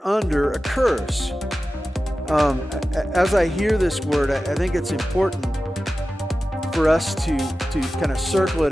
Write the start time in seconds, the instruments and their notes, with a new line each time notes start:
0.22 supersaw synth G4 D5 D#5 G5, kick, closed hi-hat
0.33 analog synth bass C2, synth pluck C4, closed hi-hat
0.43 analog synth bass C2, synth pluck C4
0.54 analog synth bass C2, closed hi-hat
0.65 synth pluck C4, supersaw synth G4 D5 D#5 G5, kick, clap, closed hi-hat
0.76 analog synth bass C2, synth pluck C4, closed hi-hat
0.87 analog synth bass C2, synth pluck G4, clap
0.98 analog synth bass C2, supersaw synth F4 C5 D5 F5, closed hi-hat
1.09 kick, closed hi-hat
1.20 analog synth bass C2, synth pluck C4, closed hi-hat
1.30 analog synth bass C2
1.41 analog synth bass C2, synth pluck G3, closed hi-hat
1.52 synth pluck C5, kick, clap, closed hi-hat
1.63 analog synth bass C2, closed hi-hat
1.74 analog synth bass C2, synth pluck D#4
1.85 analog synth bass C2, closed hi-hat
1.96 synth pluck C4, supersaw synth D#4 G4 C5 D#5, kick, closed hi-hat
2.06 analog synth bass C2, synth pluck C4, closed hi-hat
2.17 analog synth bass C2
2.28 analog synth bass C2, synth pluck G3, closed hi-hat
2.39 supersaw synth D#4 G4 C5 D#5, kick, clap, closed hi-hat
2.50 analog synth bass C2, synth pluck C4, closed hi-hat
2.61 analog synth bass C2, synth pluck D#4
2.72 analog synth bass C2, supersaw synth D4 D#4 G4 D5, closed hi-hat
2.82 synth pluck A#3, kick, closed hi-hat
2.93 analog synth bass C2, closed hi-hat
3.04 analog synth bass C2
3.15 analog synth bass C2, synth pluck G3, closed hi-hat
3.26 synth pluck C4, kick, clap, closed hi-hat
3.37 analog synth bass C2, synth pluck G4, closed hi-hat
3.48 analog synth bass C2, synth pluck C3
3.59 analog synth bass C2, synth pluck C4, closed hi-hat
3.69 supersaw synth G4 A#4 D5 G5, kick, closed hi-hat
3.80 analog synth bass G2, synth pluck C4, closed hi-hat
3.91 analog synth bass G2, synth pluck C4
4.02 analog synth bass G2, closed hi-hat
4.13 synth pluck C4, supersaw synth G4 A#4 D5 G5, kick, clap, closed hi-hat
4.24 analog synth bass G2, synth pluck C4, closed hi-hat
4.35 analog synth bass G2, synth pluck G4, clap
4.46 analog synth bass G2, supersaw synth F4 A#4 D5 F5, closed hi-hat
4.56 kick, closed hi-hat
4.67 analog synth bass G2, synth pluck C4, closed hi-hat
4.78 analog synth bass G2
4.89 analog synth bass G2, synth pluck G3, closed hi-hat
5.00 synth pluck C5, kick, clap, closed hi-hat
5.11 analog synth bass G2, closed hi-hat
5.22 analog synth bass G2, synth pluck D4
5.33 analog synth bass G2, closed hi-hat
5.43 synth pluck C4, supersaw synth A#4 D5 G5 A#5, kick, closed hi-hat
5.54 analog synth bass G2, synth pluck C4, closed hi-hat
5.65 analog synth bass G2
5.76 analog synth bass G2, synth pluck G3, closed hi-hat
5.87 supersaw synth D5 G5 A#5 D6, kick, clap, closed hi-hat
5.98 analog synth bass G2, synth pluck C4, closed hi-hat
6.09 analog synth bass G2, synth pluck D4
6.19 analog synth bass G2, supersaw synth D5 G5 A#5 D6, closed hi-hat
6.30 synth pluck A#3, kick, closed hi-hat
6.41 analog synth bass G2, closed hi-hat
6.52 analog synth bass G2, synth pluck C4
6.63 analog synth bass G2, synth pluck C4, closed hi-hat
6.74 synth pluck C5, kick, clap, closed hi-hat
6.85 analog synth bass G2, synth pluck C4, closed hi-hat
6.96 analog synth bass G2, synth pluck A#3
7.06 analog synth bass G2, synth pluck G3, closed hi-hat
7.17 ambient pad G#2 C3 F3 C4 F4, supersaw synth G#4 C5 F5 G#5, kick, closed hi-hat
7.28 analog synth bass F2, synth pluck C4, closed hi-hat
7.39 analog synth bass F2, synth pluck C4, open hi-hat
7.50 analog synth bass F2, closed hi-hat
7.61 synth pluck C4, supersaw synth G#4 C5 F5 G#5, kick, clap, closed hi-hat
7.72 analog synth bass F2, synth pluck C4, closed hi-hat
7.83 analog synth bass F2, synth pluck G4, clap, open hi-hat
7.93 analog synth bass F2, supersaw synth G4 G#4 C5 G5, closed hi-hat
8.04 kick, closed hi-hat
8.15 analog synth bass F2, synth pluck C4, closed hi-hat
8.26 analog synth bass F2, open hi-hat
8.37 analog synth bass F2, synth pluck G3, closed hi-hat
8.48 synth pluck C5, kick, clap, closed hi-hat
8.59 analog synth bass F2, closed hi-hat